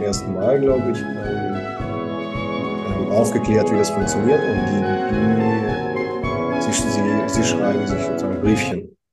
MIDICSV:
0, 0, Header, 1, 8, 480
1, 0, Start_track
1, 0, Key_signature, 4, "minor"
1, 0, Tempo, 555042
1, 589, Time_signature, 2, 2, 24, 8
1, 7540, End_track
2, 0, Start_track
2, 0, Title_t, "Piccolo"
2, 0, Program_c, 0, 72
2, 103, Note_on_c, 0, 88, 102
2, 158, Note_off_c, 0, 88, 0
2, 336, Note_on_c, 0, 90, 91
2, 392, Note_off_c, 0, 90, 0
2, 574, Note_on_c, 0, 88, 97
2, 804, Note_off_c, 0, 88, 0
2, 814, Note_on_c, 0, 92, 107
2, 1044, Note_off_c, 0, 92, 0
2, 1051, Note_on_c, 0, 90, 108
2, 1293, Note_on_c, 0, 88, 102
2, 1306, Note_off_c, 0, 90, 0
2, 1529, Note_on_c, 0, 85, 127
2, 1542, Note_off_c, 0, 88, 0
2, 3219, Note_off_c, 0, 85, 0
2, 3226, Note_on_c, 0, 88, 107
2, 3280, Note_off_c, 0, 88, 0
2, 3456, Note_on_c, 0, 90, 127
2, 3686, Note_off_c, 0, 90, 0
2, 3689, Note_on_c, 0, 92, 121
2, 4145, Note_off_c, 0, 92, 0
2, 4167, Note_on_c, 0, 90, 127
2, 4408, Note_on_c, 0, 92, 127
2, 4421, Note_off_c, 0, 90, 0
2, 4659, Note_off_c, 0, 92, 0
2, 4666, Note_on_c, 0, 93, 127
2, 4721, Note_off_c, 0, 93, 0
2, 4888, Note_on_c, 0, 92, 127
2, 5120, Note_off_c, 0, 92, 0
2, 5154, Note_on_c, 0, 96, 127
2, 5208, Note_off_c, 0, 96, 0
2, 5391, Note_on_c, 0, 97, 127
2, 5445, Note_off_c, 0, 97, 0
2, 5624, Note_on_c, 0, 92, 127
2, 6072, Note_off_c, 0, 92, 0
2, 6111, Note_on_c, 0, 93, 127
2, 6164, Note_off_c, 0, 93, 0
2, 6350, Note_on_c, 0, 92, 127
2, 6404, Note_off_c, 0, 92, 0
2, 6596, Note_on_c, 0, 90, 127
2, 6649, Note_off_c, 0, 90, 0
2, 6828, Note_on_c, 0, 88, 126
2, 6882, Note_off_c, 0, 88, 0
2, 7310, Note_on_c, 0, 80, 113
2, 7532, Note_off_c, 0, 80, 0
2, 7540, End_track
3, 0, Start_track
3, 0, Title_t, "Trumpet section"
3, 0, Program_c, 1, 61
3, 0, Note_on_c, 1, 75, 95
3, 95, Note_off_c, 1, 75, 0
3, 103, Note_on_c, 1, 76, 107
3, 213, Note_off_c, 1, 76, 0
3, 350, Note_on_c, 1, 78, 107
3, 573, Note_off_c, 1, 78, 0
3, 586, Note_on_c, 1, 76, 114
3, 810, Note_off_c, 1, 76, 0
3, 819, Note_on_c, 1, 80, 110
3, 929, Note_off_c, 1, 80, 0
3, 1068, Note_on_c, 1, 78, 117
3, 1292, Note_off_c, 1, 78, 0
3, 1318, Note_on_c, 1, 76, 116
3, 1537, Note_off_c, 1, 76, 0
3, 1548, Note_on_c, 1, 73, 127
3, 3194, Note_off_c, 1, 73, 0
3, 3225, Note_on_c, 1, 76, 127
3, 3450, Note_off_c, 1, 76, 0
3, 3456, Note_on_c, 1, 78, 127
3, 3699, Note_on_c, 1, 80, 127
3, 3702, Note_off_c, 1, 78, 0
3, 4150, Note_off_c, 1, 80, 0
3, 4173, Note_on_c, 1, 78, 127
3, 4416, Note_on_c, 1, 80, 127
3, 4421, Note_off_c, 1, 78, 0
3, 4527, Note_off_c, 1, 80, 0
3, 4657, Note_on_c, 1, 81, 127
3, 4886, Note_off_c, 1, 81, 0
3, 4899, Note_on_c, 1, 80, 127
3, 5009, Note_off_c, 1, 80, 0
3, 5139, Note_on_c, 1, 84, 127
3, 5249, Note_off_c, 1, 84, 0
3, 5381, Note_on_c, 1, 85, 127
3, 5491, Note_off_c, 1, 85, 0
3, 5627, Note_on_c, 1, 80, 127
3, 6074, Note_off_c, 1, 80, 0
3, 6097, Note_on_c, 1, 81, 127
3, 6207, Note_off_c, 1, 81, 0
3, 6347, Note_on_c, 1, 80, 127
3, 6455, Note_off_c, 1, 80, 0
3, 6586, Note_on_c, 1, 78, 127
3, 6810, Note_off_c, 1, 78, 0
3, 6825, Note_on_c, 1, 76, 127
3, 7066, Note_off_c, 1, 76, 0
3, 7296, Note_on_c, 1, 68, 127
3, 7406, Note_off_c, 1, 68, 0
3, 7540, End_track
4, 0, Start_track
4, 0, Title_t, "Euphonium"
4, 0, Program_c, 2, 58
4, 0, Note_on_c, 2, 66, 94
4, 109, Note_on_c, 2, 64, 92
4, 122, Note_off_c, 2, 66, 0
4, 583, Note_off_c, 2, 64, 0
4, 588, Note_on_c, 2, 68, 97
4, 944, Note_off_c, 2, 68, 0
4, 1078, Note_on_c, 2, 66, 101
4, 1364, Note_off_c, 2, 66, 0
4, 1545, Note_on_c, 2, 64, 99
4, 2028, Note_on_c, 2, 61, 94
4, 2041, Note_off_c, 2, 64, 0
4, 2271, Note_on_c, 2, 66, 95
4, 2284, Note_off_c, 2, 61, 0
4, 2515, Note_on_c, 2, 64, 93
4, 2528, Note_off_c, 2, 66, 0
4, 2733, Note_off_c, 2, 64, 0
4, 2738, Note_on_c, 2, 68, 127
4, 3909, Note_off_c, 2, 68, 0
4, 3941, Note_on_c, 2, 66, 127
4, 5350, Note_off_c, 2, 66, 0
4, 5380, Note_on_c, 2, 64, 121
4, 5830, Note_off_c, 2, 64, 0
4, 5859, Note_on_c, 2, 64, 127
4, 6665, Note_off_c, 2, 64, 0
4, 6812, Note_on_c, 2, 61, 106
4, 7109, Note_off_c, 2, 61, 0
4, 7305, Note_on_c, 2, 65, 125
4, 7540, Note_off_c, 2, 65, 0
4, 7540, End_track
5, 0, Start_track
5, 0, Title_t, "French horn section"
5, 0, Program_c, 3, 60
5, 355, Note_on_c, 3, 56, 79
5, 355, Note_on_c, 3, 64, 81
5, 356, Note_on_c, 3, 68, 80
5, 440, Note_off_c, 3, 56, 0
5, 440, Note_off_c, 3, 64, 0
5, 441, Note_off_c, 3, 68, 0
5, 829, Note_on_c, 3, 64, 75
5, 832, Note_on_c, 3, 56, 73
5, 832, Note_on_c, 3, 68, 83
5, 915, Note_off_c, 3, 64, 0
5, 917, Note_off_c, 3, 68, 0
5, 918, Note_off_c, 3, 56, 0
5, 1310, Note_on_c, 3, 56, 81
5, 1313, Note_on_c, 3, 64, 83
5, 1313, Note_on_c, 3, 68, 79
5, 1396, Note_off_c, 3, 56, 0
5, 1398, Note_off_c, 3, 64, 0
5, 1399, Note_off_c, 3, 68, 0
5, 1786, Note_on_c, 3, 64, 86
5, 1791, Note_on_c, 3, 56, 82
5, 1792, Note_on_c, 3, 68, 86
5, 1873, Note_off_c, 3, 64, 0
5, 1877, Note_off_c, 3, 56, 0
5, 1878, Note_off_c, 3, 68, 0
5, 2270, Note_on_c, 3, 56, 89
5, 2274, Note_on_c, 3, 64, 85
5, 2274, Note_on_c, 3, 68, 82
5, 2356, Note_off_c, 3, 56, 0
5, 2359, Note_off_c, 3, 68, 0
5, 2360, Note_off_c, 3, 64, 0
5, 2745, Note_on_c, 3, 68, 88
5, 2746, Note_on_c, 3, 56, 83
5, 2749, Note_on_c, 3, 64, 86
5, 2833, Note_off_c, 3, 56, 0
5, 2833, Note_off_c, 3, 68, 0
5, 2836, Note_off_c, 3, 64, 0
5, 3224, Note_on_c, 3, 56, 102
5, 3225, Note_on_c, 3, 68, 92
5, 3226, Note_on_c, 3, 64, 87
5, 3311, Note_off_c, 3, 56, 0
5, 3313, Note_off_c, 3, 64, 0
5, 3313, Note_off_c, 3, 68, 0
5, 3706, Note_on_c, 3, 66, 99
5, 3708, Note_on_c, 3, 60, 89
5, 3710, Note_on_c, 3, 68, 96
5, 3793, Note_off_c, 3, 66, 0
5, 3794, Note_off_c, 3, 60, 0
5, 3796, Note_off_c, 3, 68, 0
5, 4192, Note_on_c, 3, 68, 97
5, 4197, Note_on_c, 3, 60, 94
5, 4197, Note_on_c, 3, 66, 108
5, 4278, Note_off_c, 3, 68, 0
5, 4281, Note_off_c, 3, 60, 0
5, 4282, Note_off_c, 3, 66, 0
5, 4667, Note_on_c, 3, 60, 110
5, 4671, Note_on_c, 3, 66, 94
5, 4671, Note_on_c, 3, 68, 107
5, 4754, Note_off_c, 3, 60, 0
5, 4756, Note_off_c, 3, 68, 0
5, 4757, Note_off_c, 3, 66, 0
5, 5136, Note_on_c, 3, 66, 103
5, 5138, Note_on_c, 3, 60, 103
5, 5142, Note_on_c, 3, 68, 101
5, 5225, Note_off_c, 3, 66, 0
5, 5227, Note_off_c, 3, 60, 0
5, 5230, Note_off_c, 3, 68, 0
5, 5629, Note_on_c, 3, 64, 99
5, 5634, Note_on_c, 3, 68, 102
5, 5635, Note_on_c, 3, 61, 101
5, 5715, Note_off_c, 3, 64, 0
5, 5719, Note_off_c, 3, 68, 0
5, 5720, Note_off_c, 3, 61, 0
5, 6112, Note_on_c, 3, 61, 104
5, 6113, Note_on_c, 3, 68, 95
5, 6116, Note_on_c, 3, 64, 101
5, 6198, Note_off_c, 3, 61, 0
5, 6198, Note_off_c, 3, 68, 0
5, 6201, Note_off_c, 3, 64, 0
5, 6590, Note_on_c, 3, 68, 99
5, 6597, Note_on_c, 3, 61, 94
5, 6597, Note_on_c, 3, 64, 103
5, 6675, Note_off_c, 3, 68, 0
5, 6681, Note_off_c, 3, 61, 0
5, 6681, Note_off_c, 3, 64, 0
5, 7069, Note_on_c, 3, 68, 101
5, 7072, Note_on_c, 3, 61, 100
5, 7076, Note_on_c, 3, 64, 95
5, 7155, Note_off_c, 3, 68, 0
5, 7157, Note_off_c, 3, 61, 0
5, 7161, Note_off_c, 3, 64, 0
5, 7540, End_track
6, 0, Start_track
6, 0, Title_t, "Trombone section"
6, 0, Program_c, 4, 61
6, 0, Note_on_c, 4, 52, 90
6, 0, Note_on_c, 4, 56, 82
6, 1396, Note_off_c, 4, 52, 0
6, 1396, Note_off_c, 4, 56, 0
6, 1543, Note_on_c, 4, 52, 102
6, 1554, Note_on_c, 4, 56, 102
6, 3432, Note_off_c, 4, 52, 0
6, 3437, Note_off_c, 4, 56, 0
6, 3461, Note_on_c, 4, 54, 116
6, 3468, Note_on_c, 4, 60, 120
6, 5350, Note_off_c, 4, 54, 0
6, 5353, Note_off_c, 4, 60, 0
6, 5381, Note_on_c, 4, 52, 127
6, 5385, Note_on_c, 4, 61, 127
6, 7269, Note_off_c, 4, 52, 0
6, 7271, Note_off_c, 4, 61, 0
6, 7299, Note_on_c, 4, 59, 109
6, 7305, Note_on_c, 4, 49, 122
6, 7540, Note_off_c, 4, 49, 0
6, 7540, Note_off_c, 4, 59, 0
6, 7540, End_track
7, 0, Start_track
7, 0, Title_t, "Tuba"
7, 0, Program_c, 5, 58
7, 107, Note_on_c, 5, 32, 86
7, 508, Note_off_c, 5, 32, 0
7, 591, Note_on_c, 5, 37, 99
7, 990, Note_off_c, 5, 37, 0
7, 1070, Note_on_c, 5, 32, 98
7, 1470, Note_off_c, 5, 32, 0
7, 1552, Note_on_c, 5, 40, 99
7, 1951, Note_off_c, 5, 40, 0
7, 2034, Note_on_c, 5, 40, 109
7, 2432, Note_off_c, 5, 40, 0
7, 2505, Note_on_c, 5, 40, 108
7, 2907, Note_off_c, 5, 40, 0
7, 2986, Note_on_c, 5, 40, 115
7, 3387, Note_off_c, 5, 40, 0
7, 3465, Note_on_c, 5, 39, 123
7, 3867, Note_off_c, 5, 39, 0
7, 3948, Note_on_c, 5, 39, 114
7, 4299, Note_off_c, 5, 39, 0
7, 4419, Note_on_c, 5, 39, 127
7, 4824, Note_off_c, 5, 39, 0
7, 4910, Note_on_c, 5, 39, 114
7, 5309, Note_off_c, 5, 39, 0
7, 5391, Note_on_c, 5, 40, 127
7, 5789, Note_off_c, 5, 40, 0
7, 5865, Note_on_c, 5, 40, 115
7, 6266, Note_off_c, 5, 40, 0
7, 6351, Note_on_c, 5, 40, 125
7, 6749, Note_off_c, 5, 40, 0
7, 6833, Note_on_c, 5, 40, 116
7, 7230, Note_off_c, 5, 40, 0
7, 7308, Note_on_c, 5, 41, 113
7, 7540, Note_off_c, 5, 41, 0
7, 7540, End_track
8, 0, Start_track
8, 0, Title_t, "Drums"
8, 111, Note_on_c, 9, 35, 82
8, 111, Note_on_c, 9, 38, 76
8, 198, Note_off_c, 9, 35, 0
8, 198, Note_off_c, 9, 38, 0
8, 358, Note_on_c, 9, 38, 62
8, 444, Note_off_c, 9, 38, 0
8, 472, Note_on_c, 9, 38, 61
8, 558, Note_off_c, 9, 38, 0
8, 592, Note_on_c, 9, 35, 92
8, 592, Note_on_c, 9, 38, 69
8, 679, Note_off_c, 9, 35, 0
8, 679, Note_off_c, 9, 38, 0
8, 1074, Note_on_c, 9, 35, 87
8, 1074, Note_on_c, 9, 38, 80
8, 1160, Note_off_c, 9, 35, 0
8, 1160, Note_off_c, 9, 38, 0
8, 1314, Note_on_c, 9, 38, 68
8, 1401, Note_off_c, 9, 38, 0
8, 1437, Note_on_c, 9, 38, 59
8, 1523, Note_off_c, 9, 38, 0
8, 1554, Note_on_c, 9, 35, 80
8, 1554, Note_on_c, 9, 38, 79
8, 1554, Note_on_c, 9, 49, 35
8, 1640, Note_off_c, 9, 35, 0
8, 1640, Note_off_c, 9, 38, 0
8, 1640, Note_off_c, 9, 49, 0
8, 1915, Note_on_c, 9, 38, 59
8, 2001, Note_off_c, 9, 38, 0
8, 2031, Note_on_c, 9, 35, 76
8, 2031, Note_on_c, 9, 38, 79
8, 2118, Note_off_c, 9, 35, 0
8, 2118, Note_off_c, 9, 38, 0
8, 2274, Note_on_c, 9, 38, 63
8, 2361, Note_off_c, 9, 38, 0
8, 2392, Note_on_c, 9, 38, 64
8, 2478, Note_off_c, 9, 38, 0
8, 2513, Note_on_c, 9, 35, 86
8, 2513, Note_on_c, 9, 38, 66
8, 2600, Note_off_c, 9, 35, 0
8, 2600, Note_off_c, 9, 38, 0
8, 2993, Note_on_c, 9, 35, 85
8, 2993, Note_on_c, 9, 38, 74
8, 3079, Note_off_c, 9, 35, 0
8, 3079, Note_off_c, 9, 38, 0
8, 3473, Note_on_c, 9, 35, 93
8, 3473, Note_on_c, 9, 38, 89
8, 3473, Note_on_c, 9, 49, 65
8, 3559, Note_off_c, 9, 35, 0
8, 3559, Note_off_c, 9, 38, 0
8, 3559, Note_off_c, 9, 49, 0
8, 3832, Note_on_c, 9, 38, 57
8, 3918, Note_off_c, 9, 38, 0
8, 3951, Note_on_c, 9, 35, 79
8, 3951, Note_on_c, 9, 38, 86
8, 4037, Note_off_c, 9, 35, 0
8, 4037, Note_off_c, 9, 38, 0
8, 4195, Note_on_c, 9, 38, 65
8, 4282, Note_off_c, 9, 38, 0
8, 4311, Note_on_c, 9, 38, 58
8, 4398, Note_off_c, 9, 38, 0
8, 4434, Note_on_c, 9, 35, 92
8, 4434, Note_on_c, 9, 38, 74
8, 4520, Note_off_c, 9, 35, 0
8, 4520, Note_off_c, 9, 38, 0
8, 4913, Note_on_c, 9, 35, 87
8, 4913, Note_on_c, 9, 38, 85
8, 4999, Note_off_c, 9, 35, 0
8, 4999, Note_off_c, 9, 38, 0
8, 5152, Note_on_c, 9, 38, 66
8, 5239, Note_off_c, 9, 38, 0
8, 5271, Note_on_c, 9, 38, 57
8, 5358, Note_off_c, 9, 38, 0
8, 5392, Note_on_c, 9, 35, 91
8, 5392, Note_on_c, 9, 38, 83
8, 5392, Note_on_c, 9, 49, 34
8, 5479, Note_off_c, 9, 35, 0
8, 5479, Note_off_c, 9, 38, 0
8, 5479, Note_off_c, 9, 49, 0
8, 5755, Note_on_c, 9, 38, 58
8, 5842, Note_off_c, 9, 38, 0
8, 5873, Note_on_c, 9, 35, 80
8, 5873, Note_on_c, 9, 38, 80
8, 5959, Note_off_c, 9, 35, 0
8, 5959, Note_off_c, 9, 38, 0
8, 6112, Note_on_c, 9, 38, 67
8, 6198, Note_off_c, 9, 38, 0
8, 6232, Note_on_c, 9, 38, 59
8, 6318, Note_off_c, 9, 38, 0
8, 6349, Note_on_c, 9, 35, 103
8, 6349, Note_on_c, 9, 38, 78
8, 6435, Note_off_c, 9, 35, 0
8, 6435, Note_off_c, 9, 38, 0
8, 6831, Note_on_c, 9, 35, 81
8, 6831, Note_on_c, 9, 38, 85
8, 6917, Note_off_c, 9, 35, 0
8, 6917, Note_off_c, 9, 38, 0
8, 7073, Note_on_c, 9, 38, 69
8, 7159, Note_off_c, 9, 38, 0
8, 7191, Note_on_c, 9, 38, 63
8, 7278, Note_off_c, 9, 38, 0
8, 7311, Note_on_c, 9, 35, 93
8, 7311, Note_on_c, 9, 38, 91
8, 7311, Note_on_c, 9, 49, 33
8, 7398, Note_off_c, 9, 35, 0
8, 7398, Note_off_c, 9, 38, 0
8, 7398, Note_off_c, 9, 49, 0
8, 7540, End_track
0, 0, End_of_file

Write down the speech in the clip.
ersten Mal, glaube ich, ähm, ähm, aufgeklärt, wie das funktioniert. Und die, die Sie, sie, sie schreiben sich sozusagen Briefchen.